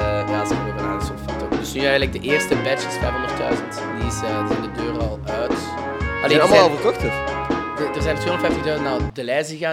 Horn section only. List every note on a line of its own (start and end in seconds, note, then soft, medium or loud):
0.00 1.29 D#4 medium
0.00 1.28 G#4 medium
2.30 2.40 A#4 medium
2.30 2.40 C#5 loud
2.53 2.77 F#4 medium
2.53 2.77 C5 loud
2.80 3.02 F#4 medium
2.80 3.02 A#4 medium
3.03 3.30 E4 medium
3.03 3.29 G#4 loud
3.31 3.52 D#4 medium
3.31 3.52 F#4 loud
3.55 3.78 C#4 medium
3.55 3.78 E4 medium
3.80 4.01 C#4 medium
3.80 4.01 E4 medium
4.03 4.79 C4 medium
4.03 4.79 D#4 medium
5.53 5.88 E4 medium
5.53 5.87 G#4 medium
5.90 6.02 G#4 medium
5.90 6.01 C5 medium
6.00 6.28 A#4 medium
6.00 6.27 C#5 loud
6.28 6.50 A#4 medium
6.28 6.49 C#5 loud
6.50 6.77 F#4 medium
6.50 6.77 C5 loud
6.78 7.01 F#4 medium
6.78 7.01 A#4 medium
7.01 7.26 G#4 medium
7.01 7.26 C#5 loud
7.28 7.50 E4 medium
7.28 7.49 G#4 loud
7.50 7.76 E4 medium
7.50 7.75 G#4 medium
7.78 9.10 G#4 medium
7.78 9.10 C5 medium